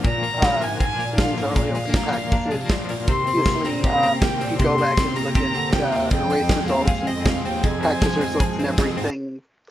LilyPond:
<<
  \new Staff \with { instrumentName = "Violin" } { \time 4/4 \key bes \mixolydian \tempo 4 = 158 bes''4. aes''8 aes''4 f''4 | f''2.~ f''8 r8 | c'''4. bes''8 bes''4 g''4 | c'''4. bes''8 bes''4 g''4 |
g''4. f''4 ees''8 f''8 g''8 | aes''2. r4 | }
  \new Staff \with { instrumentName = "Clean electric guitar" } { \time 4/4 \key bes \mixolydian <bes, f bes d'>8 bes8 f8 bes8 c'16 d'16 bes8 f8 bes8 | bes,8 aes16 bes16 f8 bes8 d'8 aes16 bes16 f8 bes8 | c8 c'8 bes8 c'8 g'8 c'8 bes8 c'8 | c8 c'8 bes8 c'8 g'8 c'8 bes8 c'8 |
f,8 c'8 aes8 c'8 aes'8 c'8 aes8 c'8 | f,8 c'8 aes8 c'8 aes'8 c'8 aes8 c'8 | }
  \new Staff \with { instrumentName = "Steel-string acoustic guitar" } { \time 4/4 \key bes \mixolydian r1 | r1 | <c ees bes c' g'>8 <bes c' g'>8 <c ees bes c' g'>8 <bes c' g'>8 <ees bes c' g'>8 <bes c' g'>8 <c ees bes c' g'>8 <bes c' g'>8 | <c ees bes c' g'>8 <bes g'>8 <c ees bes c' g'>8 <bes c' g'>8 <ees bes c' g'>8 <bes c' g'>8 <c ees bes c' g'>8 <bes c' g'>8 |
<f, c f aes c' aes'>8 <f aes c' aes'>8 <f, c f aes c' aes'>8 <f aes c' aes'>8 <f aes c' aes'>8 <f aes c' aes'>8 <f, c f aes c' aes'>8 <f aes c' aes'>8 | <f, c f aes c' aes'>8 <f aes c' aes'>8 <f, c f aes c' aes'>8 <f aes c' aes'>8 <f aes c' aes'>8 <f aes c' aes'>8 <f, c f aes c' aes'>8 <f aes c' aes'>8 | }
  \new Staff \with { instrumentName = "Bass clarinet" } { \clef bass \time 4/4 \key bes \mixolydian bes,8 r16 bes,8. aes,4 bes,4 aes,8 | bes,4 bes8 bes,8 bes8 c8 bes,8 bes,8 | c8 r16 c8. bes,4 r4 bes,8 | c4 c'8 c8 c'8 d8 c8 ees,8 |
f,8 r16 f,8. ees,4 f,4 ees,8 | f,4 f8 f,8 f8 g,8 f,8 aes,8 | }
  \new DrumStaff \with { instrumentName = "Drums" } \drummode { \time 4/4 <hh bd>8 hho8 <hh bd sn>8 hho8 <hh bd>8 hho8 <hh bd sn>8 hho8 | <hh bd>8 hho8 <hh bd sn>8 hho8 <hh bd>8 hho8 <hh bd sn>8 hho8 | <hh bd>8 hho8 <hh bd sn>8 hho8 <hh bd>8 hho8 <hh bd sn>8 hho8 | <hh bd>8 hho8 <hh bd sn>8 hho8 <hh bd>8 hho8 <hh bd sn>8 hho8 |
<hh bd>8 hho8 <hh bd sn>8 hho8 <hh bd>8 hho8 <hh bd sn>8 hho8 | <hh bd>8 hho8 <hh bd sn>8 hho8 <hh bd>8 hho8 <hh bd sn>8 hho8 | }
>>